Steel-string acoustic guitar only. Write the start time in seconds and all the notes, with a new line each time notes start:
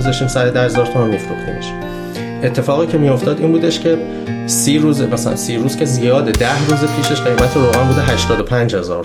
Already playing: F3 G4
0.06 A#2 D4
0.78 F4
1.12 F3 G4
1.47 F4
1.81 D4
2.15 A#2 A#3
2.87 D#4
3.22 G3 G4
3.57 D#4
3.93 A#3
4.26 A#2 A#3
4.96 D#4
5.30 G3 G4
5.67 D#4
6.01 A#3